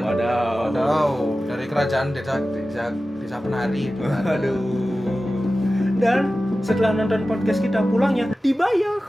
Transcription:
Already playing: G2 G3 B3 D4 B4 C#5 D5 E5
0.08 F#2 A4 D5
0.63 A3 D4
0.90 G4 B4
1.18 A3 D4 A4 C#5
1.75 F#2 A4 C#5
2.31 A3 D4 A4 D5
2.87 A3 D4
3.43 C2 C3 A4
3.63 G3 C4 E4
3.82 G3 C4 E4
3.99 G3 C4 E4
4.18 G3 C4 E4
4.25 B4
4.35 G3 C4 E4
4.54 G3 C4 E4
4.71 G3 C4 E4
4.89 G3 C4 E4
5.06 C2 C3 C5
5.25 G3 C4 E4
5.44 G3 C4 E4
5.62 G3 C4 E4
5.80 G3 C4 E4
5.97 G3 C4 E4
6.14 G3 C4 E4 G4
6.33 G3 C4 E4
6.51 G3 C4 E4
6.68 G1 G2 B4
6.87 G3 A3 D4
7.03 G3 A3 D4
7.21 G3 A3 D4
7.40 G3 A3 D4
7.48 C#5
7.58 G3 A3 D4
7.76 G3 A3 D4 B4
7.94 G3 A3 D4
8.14 G3 A3 D4
8.30 G1 A4

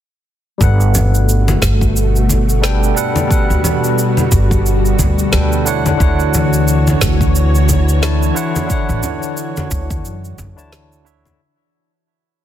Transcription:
0.58 G1 B2 G3 A3 D4 F#4 A4, kick, shaker
0.62 B4 F#5
0.80 shaker
0.95 low conga, shaker
1.15 shaker
1.29 shaker
1.48 high conga, shaker
1.62 G1, kick, snare, shaker
1.81 kick, shaker
1.96 shaker
2.16 shaker
2.29 kick, high conga, shaker
2.49 shaker
2.61 G3 D4 A4 B4 G5, snare, shaker
2.83 shaker
2.95 G3 D4 A4 B4 F#5, shaker
3.16 high conga, shaker
3.27 G3 D4 A4, kick
3.31 B4 F#5, shaker
3.50 D2, shaker
3.64 low conga, shaker
3.84 shaker
3.99 shaker
4.17 high conga, shaker
4.32 G1, kick, shaker
4.51 kick, shaker
4.66 shaker
4.85 shaker
4.99 D2, kick, high conga, shaker
5.19 shaker
5.31 D2 G3 D4 A4 B4 G5, snare, shaker
5.52 shaker
5.65 D3 E3 D4 E4 C#5 F#5, shaker
5.86 high conga, shaker
5.97 D2 D3 D4 E4, kick, shaker
6.01 C#5 F#5
6.20 shaker
6.34 low conga, shaker
6.53 shaker
6.68 shaker
6.87 high conga, shaker
7.01 D2, kick, snare, shaker
7.21 kick, shaker
7.35 shaker
7.55 shaker
7.69 kick, high conga, shaker
7.89 shaker
8.01 D3 D4 E4 C#5 A5, snare, shaker
8.23 shaker
8.34 D3 D4 E4 C#5 F#5, shaker
8.56 high conga, shaker
8.66 D3 D4 E4, kick, shaker
8.70 C#5 F#5
8.89 A1, shaker
9.03 low conga, shaker
9.23 shaker
9.37 shaker
9.57 high conga, shaker
9.71 D2, kick, shaker
9.90 kick, shaker
10.05 F#2, shaker
10.25 shaker
10.38 F#2, kick, high conga, shaker
10.56 D2 D3 D4 E4 C#5 A5, shaker
10.73 snare, shaker
10.92 shaker
11.04 D3 D4 E4 C#5 E5, shaker
11.25 high conga, shaker

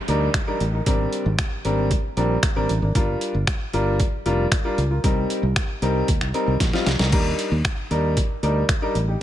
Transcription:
Already playing: downlifter
0.08 D2 G3 D4 D#4 A#4, closed hi-hat
0.34 finger snap, kick, closed hi-hat
0.47 G3 D4 D#4 A#4
0.60 A1, closed hi-hat
0.73 D#4 A#4
0.86 G#1 G3 C4 D4 A#4, kick, closed hi-hat
1.13 closed hi-hat
1.26 G#1
1.38 finger snap, kick, closed hi-hat
1.65 G#1 G3 C4 D4 A#4, closed hi-hat
1.91 kick, closed hi-hat
2.17 A#1 G3 C4 D4 A#4, closed hi-hat
2.43 finger snap, kick, closed hi-hat
2.56 G#1 G3 C4 D4 A#4
2.69 A1, closed hi-hat
2.82 G#1 D4 A#4
2.95 G1 G3 D4 F4 A#4, kick, closed hi-hat
3.21 closed hi-hat
3.34 G1
3.47 finger snap, kick, closed hi-hat
3.73 G1 G3 D4 F4 A#4, closed hi-hat
4.00 kick, closed hi-hat
4.26 F1 G3 D4 F4 A#4, closed hi-hat
4.52 finger snap, kick, closed hi-hat
4.64 G3 D4 F4 A#4
4.78 C#2, closed hi-hat
4.91 F4 A#4
5.04 C2 G3 C4 D#4 A#4, kick, closed hi-hat
5.30 closed hi-hat
5.43 C2
5.56 finger snap, kick, closed hi-hat
5.82 C2 G3 C4 D#4 A#4, closed hi-hat
6.08 D#2, kick, closed hi-hat
6.21 C2, finger snap
6.34 G3 C4 D#4 A#4, closed hi-hat
6.47 C2
6.60 A#1, kick, snare, closed hi-hat
6.73 G3 C4 D#4 F4, snare
6.86 C2, snare, closed hi-hat
6.99 C2 D#4 A#4, snare
7.12 D#2 G3 D4 D#4 A#4, kick, crash
7.39 closed hi-hat
7.52 D#2
7.65 finger snap, kick, closed hi-hat
7.91 D#2 G3 D4 D#4 A#4, closed hi-hat
8.17 kick, closed hi-hat
8.43 D2 G3 D4 D#4 A#4, closed hi-hat
8.69 finger snap, kick, closed hi-hat
8.82 G3 D4 D#4 A#4
8.95 A1, closed hi-hat
9.08 D#4 G4

